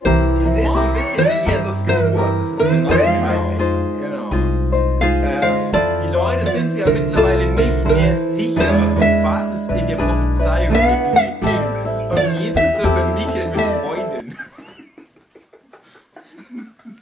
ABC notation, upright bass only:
X:1
M:4/4
L:1/8
Q:"Swing" 1/4=84
K:Fm
V:1 name="Upright bass" clef=bass
C,,4 G,,4 | F,,4 C,,4 | [K:F] F,,3 C,, C,,4 | E,,3 =B,,, B,,,4 |
A,,,3 E,, E,,4 |]